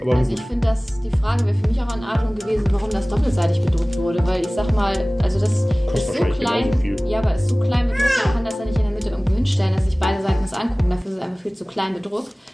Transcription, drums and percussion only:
0, 0, Header, 1, 2, 480
1, 0, Start_track
1, 0, Key_signature, -2, "minor"
1, 0, Tempo, 508475
1, 110, Time_signature, 4, 2, 24, 8
1, 10402, End_track
2, 0, Start_track
2, 0, Title_t, "Drums"
2, 110, Note_on_c, 9, 36, 115
2, 204, Note_off_c, 9, 36, 0
2, 350, Note_on_c, 9, 42, 84
2, 444, Note_off_c, 9, 42, 0
2, 590, Note_on_c, 9, 36, 117
2, 684, Note_off_c, 9, 36, 0
2, 830, Note_on_c, 9, 42, 82
2, 924, Note_off_c, 9, 42, 0
2, 1070, Note_on_c, 9, 36, 115
2, 1164, Note_off_c, 9, 36, 0
2, 1310, Note_on_c, 9, 42, 80
2, 1404, Note_off_c, 9, 42, 0
2, 1550, Note_on_c, 9, 36, 113
2, 1644, Note_off_c, 9, 36, 0
2, 1790, Note_on_c, 9, 42, 82
2, 1885, Note_off_c, 9, 42, 0
2, 2030, Note_on_c, 9, 36, 112
2, 2124, Note_off_c, 9, 36, 0
2, 2270, Note_on_c, 9, 42, 80
2, 2364, Note_off_c, 9, 42, 0
2, 2510, Note_on_c, 9, 36, 115
2, 2604, Note_off_c, 9, 36, 0
2, 2750, Note_on_c, 9, 42, 77
2, 2844, Note_off_c, 9, 42, 0
2, 2990, Note_on_c, 9, 36, 108
2, 3084, Note_off_c, 9, 36, 0
2, 3230, Note_on_c, 9, 42, 77
2, 3324, Note_off_c, 9, 42, 0
2, 3470, Note_on_c, 9, 36, 111
2, 3564, Note_off_c, 9, 36, 0
2, 3710, Note_on_c, 9, 42, 77
2, 3804, Note_off_c, 9, 42, 0
2, 3950, Note_on_c, 9, 36, 108
2, 4044, Note_off_c, 9, 36, 0
2, 4190, Note_on_c, 9, 42, 78
2, 4284, Note_off_c, 9, 42, 0
2, 4430, Note_on_c, 9, 36, 109
2, 4524, Note_off_c, 9, 36, 0
2, 4669, Note_on_c, 9, 42, 80
2, 4764, Note_off_c, 9, 42, 0
2, 4910, Note_on_c, 9, 36, 109
2, 5004, Note_off_c, 9, 36, 0
2, 5149, Note_on_c, 9, 42, 76
2, 5244, Note_off_c, 9, 42, 0
2, 5390, Note_on_c, 9, 36, 104
2, 5484, Note_off_c, 9, 36, 0
2, 5630, Note_on_c, 9, 42, 76
2, 5724, Note_off_c, 9, 42, 0
2, 5870, Note_on_c, 9, 36, 104
2, 5964, Note_off_c, 9, 36, 0
2, 6109, Note_on_c, 9, 42, 78
2, 6204, Note_off_c, 9, 42, 0
2, 6350, Note_on_c, 9, 36, 108
2, 6444, Note_off_c, 9, 36, 0
2, 6589, Note_on_c, 9, 42, 76
2, 6684, Note_off_c, 9, 42, 0
2, 6830, Note_on_c, 9, 36, 108
2, 6924, Note_off_c, 9, 36, 0
2, 7070, Note_on_c, 9, 42, 74
2, 7164, Note_off_c, 9, 42, 0
2, 7310, Note_on_c, 9, 36, 107
2, 7404, Note_off_c, 9, 36, 0
2, 7550, Note_on_c, 9, 42, 78
2, 7644, Note_off_c, 9, 42, 0
2, 7790, Note_on_c, 9, 36, 112
2, 7884, Note_off_c, 9, 36, 0
2, 8030, Note_on_c, 9, 42, 79
2, 8124, Note_off_c, 9, 42, 0
2, 8270, Note_on_c, 9, 36, 109
2, 8364, Note_off_c, 9, 36, 0
2, 8510, Note_on_c, 9, 42, 75
2, 8604, Note_off_c, 9, 42, 0
2, 8750, Note_on_c, 9, 36, 109
2, 8844, Note_off_c, 9, 36, 0
2, 8990, Note_on_c, 9, 42, 75
2, 9084, Note_off_c, 9, 42, 0
2, 9230, Note_on_c, 9, 36, 109
2, 9324, Note_off_c, 9, 36, 0
2, 9470, Note_on_c, 9, 42, 76
2, 9564, Note_off_c, 9, 42, 0
2, 9710, Note_on_c, 9, 36, 110
2, 9804, Note_off_c, 9, 36, 0
2, 9950, Note_on_c, 9, 42, 83
2, 10044, Note_off_c, 9, 42, 0
2, 10190, Note_on_c, 9, 36, 113
2, 10284, Note_off_c, 9, 36, 0
2, 10402, End_track
0, 0, End_of_file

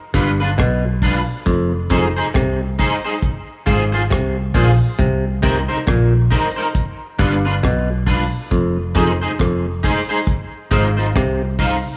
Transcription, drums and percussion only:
0, 0, Header, 1, 2, 480
1, 0, Start_track
1, 0, Tempo, 881057
1, 797, Time_signature, 4, 2, 24, 8
1, 6518, End_track
2, 0, Start_track
2, 0, Title_t, "Drums"
2, 76, Note_on_c, 9, 42, 79
2, 78, Note_on_c, 9, 36, 98
2, 130, Note_off_c, 9, 42, 0
2, 132, Note_off_c, 9, 36, 0
2, 320, Note_on_c, 9, 36, 113
2, 325, Note_on_c, 9, 37, 106
2, 375, Note_off_c, 9, 36, 0
2, 379, Note_off_c, 9, 37, 0
2, 555, Note_on_c, 9, 36, 95
2, 556, Note_on_c, 9, 46, 71
2, 610, Note_off_c, 9, 36, 0
2, 611, Note_off_c, 9, 46, 0
2, 798, Note_on_c, 9, 44, 65
2, 799, Note_on_c, 9, 36, 102
2, 852, Note_off_c, 9, 44, 0
2, 853, Note_off_c, 9, 36, 0
2, 1034, Note_on_c, 9, 42, 68
2, 1040, Note_on_c, 9, 36, 82
2, 1088, Note_off_c, 9, 42, 0
2, 1095, Note_off_c, 9, 36, 0
2, 1280, Note_on_c, 9, 36, 119
2, 1285, Note_on_c, 9, 37, 94
2, 1335, Note_off_c, 9, 36, 0
2, 1339, Note_off_c, 9, 37, 0
2, 1522, Note_on_c, 9, 36, 92
2, 1523, Note_on_c, 9, 46, 72
2, 1577, Note_off_c, 9, 36, 0
2, 1578, Note_off_c, 9, 46, 0
2, 1757, Note_on_c, 9, 36, 100
2, 1758, Note_on_c, 9, 44, 62
2, 1811, Note_off_c, 9, 36, 0
2, 1812, Note_off_c, 9, 44, 0
2, 1998, Note_on_c, 9, 42, 72
2, 1999, Note_on_c, 9, 36, 92
2, 2053, Note_off_c, 9, 36, 0
2, 2053, Note_off_c, 9, 42, 0
2, 2241, Note_on_c, 9, 36, 109
2, 2247, Note_on_c, 9, 37, 103
2, 2296, Note_off_c, 9, 36, 0
2, 2301, Note_off_c, 9, 37, 0
2, 2476, Note_on_c, 9, 36, 93
2, 2477, Note_on_c, 9, 46, 73
2, 2531, Note_off_c, 9, 36, 0
2, 2532, Note_off_c, 9, 46, 0
2, 2719, Note_on_c, 9, 44, 66
2, 2720, Note_on_c, 9, 36, 102
2, 2773, Note_off_c, 9, 44, 0
2, 2774, Note_off_c, 9, 36, 0
2, 2955, Note_on_c, 9, 42, 61
2, 2961, Note_on_c, 9, 36, 86
2, 3009, Note_off_c, 9, 42, 0
2, 3016, Note_off_c, 9, 36, 0
2, 3201, Note_on_c, 9, 36, 109
2, 3206, Note_on_c, 9, 37, 96
2, 3255, Note_off_c, 9, 36, 0
2, 3260, Note_off_c, 9, 37, 0
2, 3442, Note_on_c, 9, 36, 90
2, 3445, Note_on_c, 9, 46, 72
2, 3497, Note_off_c, 9, 36, 0
2, 3499, Note_off_c, 9, 46, 0
2, 3677, Note_on_c, 9, 36, 101
2, 3678, Note_on_c, 9, 44, 58
2, 3731, Note_off_c, 9, 36, 0
2, 3733, Note_off_c, 9, 44, 0
2, 3919, Note_on_c, 9, 36, 100
2, 3919, Note_on_c, 9, 42, 73
2, 3973, Note_off_c, 9, 36, 0
2, 3973, Note_off_c, 9, 42, 0
2, 4160, Note_on_c, 9, 36, 113
2, 4165, Note_on_c, 9, 37, 100
2, 4215, Note_off_c, 9, 36, 0
2, 4220, Note_off_c, 9, 37, 0
2, 4395, Note_on_c, 9, 36, 91
2, 4396, Note_on_c, 9, 46, 73
2, 4450, Note_off_c, 9, 36, 0
2, 4451, Note_off_c, 9, 46, 0
2, 4639, Note_on_c, 9, 36, 100
2, 4639, Note_on_c, 9, 44, 64
2, 4693, Note_off_c, 9, 36, 0
2, 4693, Note_off_c, 9, 44, 0
2, 4875, Note_on_c, 9, 42, 65
2, 4880, Note_on_c, 9, 36, 88
2, 4885, Note_on_c, 9, 37, 57
2, 4930, Note_off_c, 9, 42, 0
2, 4935, Note_off_c, 9, 36, 0
2, 4940, Note_off_c, 9, 37, 0
2, 5120, Note_on_c, 9, 36, 117
2, 5127, Note_on_c, 9, 37, 97
2, 5175, Note_off_c, 9, 36, 0
2, 5181, Note_off_c, 9, 37, 0
2, 5361, Note_on_c, 9, 36, 89
2, 5364, Note_on_c, 9, 46, 75
2, 5416, Note_off_c, 9, 36, 0
2, 5419, Note_off_c, 9, 46, 0
2, 5595, Note_on_c, 9, 36, 110
2, 5597, Note_on_c, 9, 44, 57
2, 5650, Note_off_c, 9, 36, 0
2, 5652, Note_off_c, 9, 44, 0
2, 5836, Note_on_c, 9, 42, 72
2, 5837, Note_on_c, 9, 36, 96
2, 5891, Note_off_c, 9, 36, 0
2, 5891, Note_off_c, 9, 42, 0
2, 6079, Note_on_c, 9, 36, 109
2, 6083, Note_on_c, 9, 37, 102
2, 6133, Note_off_c, 9, 36, 0
2, 6138, Note_off_c, 9, 37, 0
2, 6314, Note_on_c, 9, 36, 85
2, 6314, Note_on_c, 9, 46, 76
2, 6368, Note_off_c, 9, 36, 0
2, 6369, Note_off_c, 9, 46, 0
2, 6518, End_track
0, 0, End_of_file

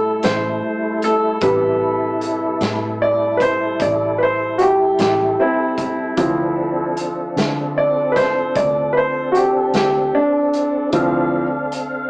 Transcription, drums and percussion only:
0, 0, Header, 1, 2, 480
1, 0, Start_track
1, 0, Key_signature, 0, "minor"
1, 0, Tempo, 792602
1, 860, Time_signature, 12, 3, 24, 8
1, 7322, End_track
2, 0, Start_track
2, 0, Title_t, "Drums"
2, 138, Note_on_c, 9, 42, 69
2, 145, Note_on_c, 9, 38, 92
2, 198, Note_off_c, 9, 42, 0
2, 206, Note_off_c, 9, 38, 0
2, 619, Note_on_c, 9, 42, 48
2, 679, Note_off_c, 9, 42, 0
2, 853, Note_on_c, 9, 42, 68
2, 857, Note_on_c, 9, 36, 97
2, 914, Note_off_c, 9, 42, 0
2, 918, Note_off_c, 9, 36, 0
2, 1340, Note_on_c, 9, 42, 53
2, 1401, Note_off_c, 9, 42, 0
2, 1579, Note_on_c, 9, 42, 68
2, 1587, Note_on_c, 9, 38, 90
2, 1640, Note_off_c, 9, 42, 0
2, 1647, Note_off_c, 9, 38, 0
2, 2060, Note_on_c, 9, 36, 65
2, 2063, Note_on_c, 9, 42, 56
2, 2121, Note_off_c, 9, 36, 0
2, 2124, Note_off_c, 9, 42, 0
2, 2300, Note_on_c, 9, 36, 89
2, 2300, Note_on_c, 9, 42, 67
2, 2361, Note_off_c, 9, 36, 0
2, 2361, Note_off_c, 9, 42, 0
2, 2778, Note_on_c, 9, 42, 51
2, 2838, Note_off_c, 9, 42, 0
2, 3020, Note_on_c, 9, 42, 71
2, 3027, Note_on_c, 9, 38, 94
2, 3081, Note_off_c, 9, 42, 0
2, 3088, Note_off_c, 9, 38, 0
2, 3499, Note_on_c, 9, 36, 66
2, 3499, Note_on_c, 9, 42, 55
2, 3560, Note_off_c, 9, 36, 0
2, 3560, Note_off_c, 9, 42, 0
2, 3738, Note_on_c, 9, 42, 74
2, 3740, Note_on_c, 9, 36, 92
2, 3798, Note_off_c, 9, 42, 0
2, 3800, Note_off_c, 9, 36, 0
2, 4220, Note_on_c, 9, 42, 54
2, 4280, Note_off_c, 9, 42, 0
2, 4464, Note_on_c, 9, 42, 70
2, 4471, Note_on_c, 9, 38, 92
2, 4525, Note_off_c, 9, 42, 0
2, 4532, Note_off_c, 9, 38, 0
2, 4943, Note_on_c, 9, 36, 67
2, 4944, Note_on_c, 9, 42, 52
2, 4952, Note_on_c, 9, 38, 28
2, 5003, Note_off_c, 9, 36, 0
2, 5005, Note_off_c, 9, 42, 0
2, 5012, Note_off_c, 9, 38, 0
2, 5180, Note_on_c, 9, 42, 67
2, 5181, Note_on_c, 9, 36, 94
2, 5241, Note_off_c, 9, 42, 0
2, 5242, Note_off_c, 9, 36, 0
2, 5660, Note_on_c, 9, 42, 52
2, 5721, Note_off_c, 9, 42, 0
2, 5896, Note_on_c, 9, 42, 70
2, 5904, Note_on_c, 9, 38, 89
2, 5957, Note_off_c, 9, 42, 0
2, 5964, Note_off_c, 9, 38, 0
2, 6380, Note_on_c, 9, 42, 53
2, 6440, Note_off_c, 9, 42, 0
2, 6616, Note_on_c, 9, 42, 68
2, 6618, Note_on_c, 9, 36, 97
2, 6676, Note_off_c, 9, 42, 0
2, 6679, Note_off_c, 9, 36, 0
2, 7097, Note_on_c, 9, 42, 56
2, 7158, Note_off_c, 9, 42, 0
2, 7322, End_track
0, 0, End_of_file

